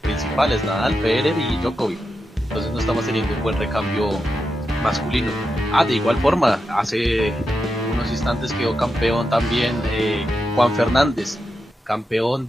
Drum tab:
CC |----------------|----------------|----------------|----------------|
HH |o---o---o---o---|o---o---o---o---|o---o---o---o---|o---o---o---o---|
SD |----o-------o---|----o-------o---|----o-------o---|----o-------o---|
BD |o--o--o---o-----|o--o--o-o----o--|o--o--o---o-----|o--o--o-o----o--|

CC |x---------------|
HH |----o---o---o---|
SD |----o-------o---|
BD |o--o--o---o-----|